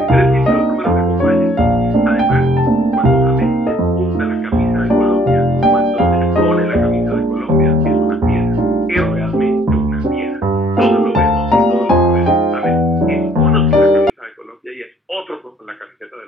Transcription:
0.01 0.07 D#5 medium
0.08 0.41 C2 medium
0.08 0.79 A#4 medium
0.08 0.47 F5 medium
0.46 0.71 A#3 medium
0.46 0.71 C4 medium
0.46 0.72 D4 soft
0.46 0.72 D#4 medium
0.46 0.84 D#5 medium
0.84 1.16 F2 medium
0.84 1.54 A4 medium
0.84 1.21 F5 medium
1.20 1.45 F3 soft
1.20 1.45 A3 soft
1.20 1.45 C#4 soft
1.20 1.46 D#4 medium
1.20 1.54 C#5 medium
1.57 1.89 A#1 medium
1.57 2.27 D5 medium
1.57 2.13 F5 medium
1.94 2.18 A3 medium
1.94 2.18 A#3 medium
1.94 2.19 C4 soft
1.94 2.18 D4 medium
2.19 2.56 G5 medium
2.30 2.62 F1 medium
2.57 2.93 A5 medium
2.66 2.91 A3 soft
2.66 2.91 A#3 soft
2.66 2.92 C4 soft
2.66 2.92 D4 medium
2.93 2.98 G5 medium
3.04 3.36 C2 medium
3.04 3.36 C3 medium
3.04 3.74 A#4 medium
3.04 3.67 F5 medium
3.41 3.66 A#3 medium
3.41 3.66 C4 medium
3.41 3.66 D#4 medium
3.66 4.35 A4 medium
3.66 4.35 D#5 medium
3.79 4.10 F2 medium
4.15 4.39 A3 medium
4.15 4.39 D#4 soft
4.15 4.39 F4 soft
4.52 4.83 A#1 medium
4.89 5.13 G3 medium
4.89 5.14 A#3 medium
4.89 5.14 D4 medium
4.89 5.59 F4 medium
4.89 5.59 G4 medium
4.89 5.26 D5 medium
5.26 5.57 F1 medium
5.26 5.62 D5 medium
5.26 5.60 F5 medium
5.62 5.87 G3 soft
5.62 5.87 A#3 soft
5.62 5.87 D4 medium
5.62 5.97 D5 medium
5.62 6.00 G5 loud
5.98 6.31 F2 medium
5.98 6.36 G#4 medium
5.98 6.36 C5 medium
5.98 6.36 F5 medium
6.36 6.61 F3 medium
6.36 6.61 G#3 soft
6.36 6.61 D#4 medium
6.36 6.71 G#4 medium
6.36 6.71 C5 medium
6.36 6.73 D#5 medium
6.72 7.05 A#1 medium
6.72 7.43 F4 soft
6.72 7.43 G#4 soft
6.72 7.29 D5 medium
7.12 7.35 G#3 soft
7.12 7.35 A#3 soft
7.12 7.36 D4 medium
7.48 7.79 D#2 medium
7.48 7.79 G3 medium
7.84 8.08 G3 medium
7.84 8.08 A3 medium
7.84 8.09 D4 soft
7.84 8.08 D#4 medium
7.84 8.09 F4 medium
8.22 8.53 A#1 medium
8.57 8.81 G3 medium
8.57 8.81 A3 soft
8.57 8.82 D4 soft
8.57 8.82 D#4 soft
8.57 8.82 F4 medium
8.96 9.26 A1 medium
9.33 9.56 A3 medium
9.33 9.56 C4 medium
9.33 9.56 G4 medium
9.68 9.99 D2 medium
10.04 10.29 C4 medium
10.04 10.29 D4 soft
10.04 10.29 F#4 medium
10.42 10.73 G2 medium
10.77 11.02 A3 medium
10.77 11.02 A#3 medium
10.77 11.02 C4 medium
10.77 11.02 F4 medium
10.77 11.02 G4 medium
10.77 11.47 A4 medium
10.77 11.47 A#4 medium
10.77 11.15 F5 medium
11.15 11.47 D2 medium
11.15 11.85 C5 medium
11.15 11.51 F5 medium
11.15 11.52 A5 medium
11.52 11.76 A3 soft
11.52 11.76 A#3 soft
11.52 11.76 C4 soft
11.52 11.76 F4 soft
11.52 11.77 G4 medium
11.52 11.86 D5 medium
11.52 11.86 F5 medium
11.52 11.86 A#5 loud
11.89 12.20 F2 medium
11.89 12.21 F3 medium
11.89 12.26 C5 medium
11.89 12.26 D#5 medium
11.89 12.27 G#5 medium
12.26 12.51 G#3 medium
12.26 12.51 D#4 medium
12.26 12.51 F4 medium
12.26 12.60 C5 medium
12.26 12.60 D#5 medium
12.26 12.63 G5 medium
12.63 12.95 E2 medium
12.63 13.32 B4 soft
12.63 13.33 D5 soft
12.63 13.19 F#5 medium
13.00 13.24 F#3 medium
13.00 13.24 G#3 soft
13.00 13.25 D4 soft
13.00 13.25 E4 medium
13.36 13.67 D#2 medium
13.72 13.97 G3 medium
13.72 13.97 D4 medium
13.72 13.98 D#4 medium
13.72 14.10 G4 medium
13.72 14.07 A#4 medium
13.72 14.07 D5 loud

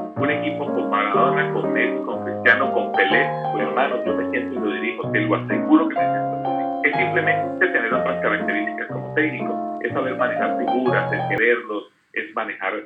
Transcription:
0.16 0.58 A#1 medium
0.65 0.99 G#3 medium
0.65 1.00 A#3 medium
0.65 1.00 C#4 medium
1.14 1.57 D#2 medium
1.14 1.57 G3 medium
1.63 1.98 G3 medium
1.63 1.98 C#4 medium
1.63 1.98 D#4 medium
2.11 2.55 G#2 medium
2.11 2.55 C4 soft
2.45 2.62 D#5 medium
2.62 2.97 G#3 soft
2.62 2.97 A#3 soft
2.62 2.97 C4 soft
2.62 2.97 G4 soft
2.62 2.96 F5 medium
2.94 3.09 G5 medium
3.10 3.52 D#2 medium
3.10 4.03 C5 medium
3.10 3.44 G#5 medium
3.44 3.93 G5 medium
3.58 3.92 G#3 soft
3.58 3.93 A#3 soft
3.58 3.93 C4 soft
3.58 3.93 G4 medium
3.91 4.08 D#5 medium
4.05 4.47 F#2 medium
4.05 5.78 A4 soft
4.05 5.77 C#5 medium
4.56 4.89 A3 soft
4.56 4.89 E4 soft
4.56 4.89 F#4 soft
5.03 5.44 B1 medium
5.50 5.83 A3 medium
5.50 5.83 B3 soft
5.50 5.84 C#4 soft
5.50 5.84 D#4 medium
5.96 6.39 C#2 soft
5.96 6.90 C5 medium
5.96 6.46 F5 medium
6.45 6.79 C4 soft
6.45 6.79 C#4 soft
6.45 6.80 F4 soft
6.45 6.95 G5 medium
6.92 7.36 G#1 medium
6.92 7.24 F5 medium
6.92 7.01 G#5 medium
7.25 7.86 C5 soft
7.25 7.86 F5 medium
7.42 7.76 C4 soft
7.42 7.76 C#4 soft
7.42 7.76 F4 medium
7.91 8.33 F2 soft
7.91 9.36 A4 soft
7.91 9.36 D#5 medium
8.39 8.74 A3 soft
8.39 8.74 D#4 soft
8.39 8.74 F4 soft
8.89 9.32 C2 soft
9.39 9.74 A3 medium
9.39 9.74 D#4 soft
9.39 9.74 F4 soft
9.89 10.32 A#1 soft
10.19 10.35 D#5 medium
10.36 10.73 G#3 soft
10.36 10.73 A#3 soft
10.36 10.73 C4 soft
10.36 10.73 C#4 medium
10.36 10.67 F5 medium
10.68 10.73 G5 medium
10.86 11.29 F1 medium
10.86 11.38 C#5 medium
10.86 11.20 G#5 medium
11.19 11.38 G5 medium

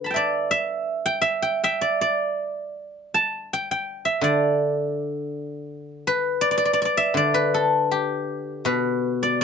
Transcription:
0.00 0.53 D3 soft
0.00 1.16 B4 medium
0.00 0.16 D5 medium
0.00 0.14 E5 medium
0.04 1.51 A5 soft
0.04 1.39 B5 soft
0.11 0.50 E5 soft
0.11 1.05 G5 soft
0.16 1.81 D5 medium
0.51 1.21 E5 medium
1.06 1.42 G5 medium
1.21 1.64 E5 medium
1.42 1.63 G5 medium
1.64 3.36 E5 medium
1.64 3.19 G5 medium
1.81 2.01 D5 medium
2.01 3.86 D5 medium
3.14 4.59 A5 medium
3.53 3.71 G5 medium
3.71 5.26 G5 medium
4.05 5.77 E5 medium
4.21 6.40 D3 medium
4.21 6.08 D5 medium
6.07 7.34 B4 medium
6.41 6.51 D5 medium
6.51 6.57 D5 medium
6.58 6.65 D5 medium
6.65 6.73 D5 medium
6.73 6.81 D5 medium
6.82 6.85 D5 medium
6.82 7.17 D5 medium
6.97 8.69 E5 medium
7.14 9.42 D3 soft
7.14 9.02 D5 medium
7.34 8.65 B4 medium
7.54 9.43 A4 medium
7.91 9.43 G4 medium
8.65 9.43 B2 soft
8.65 9.43 B4 medium
9.23 9.41 D5 medium

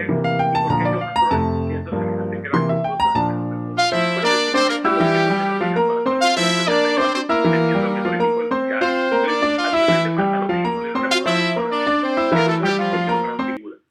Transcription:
0.08 0.67 C3 medium
0.08 0.67 E3 medium
0.08 0.67 A#3 medium
0.24 0.39 F5 loud
0.39 0.54 G5 medium
0.55 0.70 A5 loud
0.69 0.90 A#2 soft
0.69 0.90 D3 soft
0.69 0.91 F3 medium
0.69 0.85 A#5 medium
0.85 1.00 D5 medium
1.01 1.16 F5 medium
1.16 1.31 A#5 loud
1.30 1.74 F2 medium
1.30 1.75 C3 medium
1.30 1.75 A3 medium
1.30 1.88 A5 medium
1.92 2.36 G2 medium
1.92 2.36 F3 soft
1.92 2.36 A#3 medium
2.53 2.74 C3 medium
2.53 2.74 E3 medium
2.53 2.74 A#3 medium
2.53 2.69 C6 medium
2.69 2.84 E5 medium
2.84 2.99 G5 medium
3.00 3.15 A#5 loud
3.15 3.73 A#2 soft
3.15 3.73 F3 medium
3.15 3.74 D4 medium
3.15 3.24 A5 medium
3.77 3.91 F4 medium
3.77 3.91 F5 loud
3.92 4.17 F3 medium
3.92 4.21 E4 medium
3.92 4.17 C5 medium
3.92 4.21 E5 medium
4.22 4.48 A#3 medium
4.22 4.51 D4 medium
4.22 4.48 A#4 medium
4.22 4.52 D5 loud
4.22 4.48 A#5 medium
4.54 4.68 C4 medium
4.54 4.79 D4 medium
4.54 4.68 C5 loud
4.54 4.79 D5 medium
4.54 4.79 D6 medium
4.69 4.76 A#3 medium
4.69 4.76 A#4 medium
4.84 5.72 G3 medium
4.84 4.97 E4 medium
4.84 5.72 G4 loud
4.84 4.97 E5 medium
4.84 4.97 E6 medium
5.00 5.24 E3 medium
5.00 5.25 E4 medium
5.00 5.25 E5 loud
5.30 5.55 G3 medium
5.30 5.55 G4 medium
5.30 5.55 G5 medium
5.61 5.73 F3 medium
5.61 5.73 F4 medium
5.61 5.73 F5 medium
5.76 6.01 A#3 medium
5.76 6.01 A#4 medium
5.76 6.01 A#5 medium
6.06 6.31 C4 medium
6.06 6.31 C5 medium
6.06 6.31 C6 medium
6.21 6.36 F4 loud
6.21 6.36 F5 loud
6.37 6.62 F3 medium
6.37 6.65 E4 medium
6.37 6.62 C5 medium
6.37 6.65 E5 loud
6.68 6.92 A#3 medium
6.68 6.98 D4 medium
6.68 6.93 A#4 medium
6.68 6.98 D5 loud
6.68 6.93 A#5 medium
6.97 7.13 C4 medium
6.97 7.23 D4 medium
6.97 7.12 C5 loud
6.97 7.23 D5 medium
6.97 7.23 D6 medium
7.13 7.21 C4 medium
7.13 7.20 C5 medium
7.29 8.17 A#3 medium
7.29 7.41 E4 medium
7.29 8.16 A#4 medium
7.29 7.41 E5 medium
7.29 7.42 E6 medium
7.44 7.69 E3 medium
7.44 7.69 E4 medium
7.44 7.69 E5 medium
7.74 7.99 G3 medium
7.74 7.99 G4 medium
7.74 8.00 G5 medium
8.05 8.17 F3 medium
8.05 8.17 F4 medium
8.05 8.17 F5 medium
8.20 8.45 A#3 medium
8.20 8.45 A#4 medium
8.20 8.45 A#5 medium
8.51 8.76 C4 medium
8.51 8.76 C5 medium
8.51 8.76 C6 medium
8.81 9.24 C4 medium
8.81 9.06 F4 medium
8.81 9.24 C5 medium
8.81 9.06 F5 medium
8.81 9.06 F6 medium
9.11 9.36 A#3 medium
9.11 9.37 A#4 medium
9.11 9.37 A#5 medium
9.27 9.55 D4 medium
9.27 9.55 D5 loud
9.42 9.67 D4 medium
9.42 9.67 D5 loud
9.42 9.67 D6 medium
9.58 9.72 F4 medium
9.58 9.72 F5 medium
9.73 9.85 E4 medium
9.73 10.04 E4 medium
9.73 9.85 E5 medium
9.73 10.03 E5 loud
9.73 9.85 E6 medium
9.88 10.13 E3 medium
9.88 10.13 E4 medium
9.88 10.13 E5 loud
10.18 10.43 G3 medium
10.18 10.43 G4 medium
10.18 10.43 G5 medium
10.49 10.61 F3 medium
10.49 10.62 F4 medium
10.49 10.62 F5 medium
10.64 10.89 A#3 medium
10.64 10.89 A#4 medium
10.64 10.89 A#5 medium
10.95 11.20 C4 medium
10.95 11.20 C5 medium
10.95 11.20 C6 medium
11.10 11.18 F4 loud
11.10 11.17 F5 loud
11.25 11.50 F3 medium
11.25 11.54 E4 medium
11.25 11.51 C5 medium
11.25 11.54 E5 loud
11.56 11.81 A#3 medium
11.56 11.81 A#4 medium
11.56 11.81 A#5 medium
11.71 12.00 D4 medium
11.71 12.00 D5 medium
11.86 12.11 D4 loud
11.86 12.12 D5 loud
11.86 12.12 D6 medium
12.03 12.31 C4 medium
12.03 12.30 C5 medium
12.17 12.29 E4 medium
12.17 12.29 E5 medium
12.17 12.30 E6 medium
12.32 12.57 E3 medium
12.32 12.48 A#3 medium
12.32 12.57 E4 medium
12.32 12.48 A#4 loud
12.32 12.57 E5 medium
12.49 12.55 A3 medium
12.49 12.55 A4 medium
12.63 12.88 G3 medium
12.63 12.77 G3 medium
12.63 12.88 G4 medium
12.63 12.77 G4 medium
12.63 12.88 G5 medium
12.79 13.21 F3 medium
12.79 13.21 F4 medium
12.93 13.05 F3 medium
12.93 13.06 F4 medium
12.93 13.06 F5 medium
13.08 13.33 A#3 medium
13.08 13.34 A#4 medium
13.08 13.34 A#5 loud
13.39 13.51 C4 medium
13.39 13.51 C5 medium
13.39 13.52 C6 medium

